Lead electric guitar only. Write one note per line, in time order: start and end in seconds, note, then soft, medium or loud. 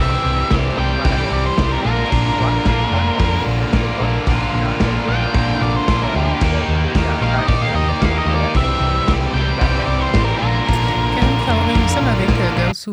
0.01 0.52 E5 loud
0.79 1.31 G5 loud
1.33 1.46 D5 loud
1.46 1.72 C5 medium
1.72 1.82 A#4 medium
1.83 3.41 A#4 loud
5.09 5.60 G5 medium
5.62 5.76 D5 medium
5.76 6.01 C5 medium
6.03 6.15 A#4 medium
6.16 6.42 G4 loud
7.23 7.38 F5 medium
7.38 7.47 D#5 medium
7.47 7.62 D5 medium
7.62 7.75 F5 medium
7.75 7.88 D#5 medium
7.88 8.04 D5 medium
8.04 8.16 F5 medium
8.18 8.30 D#5 medium
8.35 8.56 D5 loud
8.57 9.08 E5 medium
9.34 9.87 G5 loud
9.86 10.01 D5 loud
10.00 10.24 C5 medium
10.25 10.38 A#4 medium
10.39 11.98 A#4 loud